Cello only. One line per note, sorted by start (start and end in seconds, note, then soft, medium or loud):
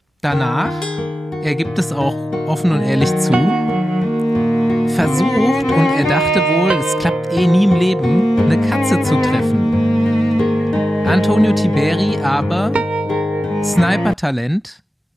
2.69 3.04 G#3 medium
3.03 3.37 F#3 medium
3.36 3.72 A#3 medium
3.70 4.05 F#3 medium
4.04 4.97 A#3 medium
4.97 5.06 A#3 soft
5.04 5.51 C4 medium
5.49 5.64 C#4 medium
5.64 5.74 C4 medium
5.73 6.04 C#4 medium
6.05 7.01 D#4 medium
8.04 8.74 A#3 medium
8.73 9.06 C#4 medium
9.07 9.42 C4 medium
9.40 10.73 A#3 medium
10.75 12.72 G#3 medium
13.46 13.81 G#3 medium
13.79 14.13 F3 medium